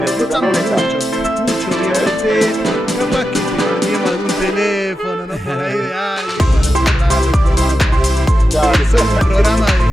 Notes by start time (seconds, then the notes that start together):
Already playing: C3 G3 C4 E4 G4 C5 E5, riser
0.07 E4 G4 C5 D5, open hi-hat, shaker
0.19 D5, shaker
0.31 shaker
0.42 E4 G4 C5 D5
0.53 G3 C4 E4 E5, snare, open hi-hat, shaker
0.66 shaker
0.76 A3 C4 E4 A4 C5, snare, shaker
1.01 open hi-hat, shaker
1.12 E4 A4 C5, shaker
1.24 E5, shaker
1.36 shaker
1.48 E4 A4 C5, snare, open hi-hat, shaker
1.60 shaker
1.71 E4 A4 D5, snare, shaker
1.83 shaker
1.94 E4 A4 C5, open hi-hat, shaker
2.06 D5, snare, shaker
2.18 shaker
2.30 E4 A4 C5
2.41 A3 C4 E4 E5, snare, open hi-hat, shaker
2.54 shaker
2.64 B2 G3 B3 D4 G4 A4 B4 D5, snare, shaker
2.88 snare, open hi-hat, shaker
3.00 D4 G4 B4, shaker
3.12 B4, snare, shaker
3.24 B4
3.35 D4 G4 B4, snare, open hi-hat, shaker
3.47 shaker
3.58 G3 B3 D4 G4 A4 B4, snare, shaker
3.82 snare, open hi-hat, shaker
3.94 D4 G4 B4, shaker
4.05 B4, snare, shaker
4.17 B4
4.29 D4 G4 B4, snare, open hi-hat, shaker
4.41 shaker
4.52 A4
4.99 A4
5.46 A4
5.70 A4
5.93 A4
6.16 A4, snare
6.28 snare
6.40 C2 E4 G4 C5 C6, kick, crash, impact, shaker
6.52 shaker
6.63 open hi-hat, shaker
6.75 C2 E4 G4 C5 C6, shaker
6.87 kick, clap, shaker
6.99 shaker
7.10 C2 E4 G4 C5 C6, open hi-hat, shaker
7.23 shaker
7.34 C2 E4 G4 D5 D6, kick, shaker
7.46 shaker
7.57 C2 E4 G4 C5 C6, open hi-hat, shaker
7.69 shaker
7.80 kick, clap, shaker
7.92 C2 E4 G4 C5 C6, shaker
8.04 open hi-hat, shaker
8.16 shaker
8.27 A1 A3 E4 A4 C5 E5 C6, kick, shaker
8.40 shaker
8.51 open hi-hat, shaker
8.62 A1 E4 A4 C5 C6, shaker
8.74 kick, clap, shaker
8.87 shaker
8.98 A1 E4 A4 C5 C6, clap, open hi-hat, shaker
9.10 shaker
9.21 A1 E4 A4 D5 D6, kick, shaker
9.33 shaker
9.44 A1 E4 A4 C5 C6, open hi-hat, shaker
9.57 shaker
9.68 kick, clap, shaker
9.80 A2 E4 A4 C5 C6, shaker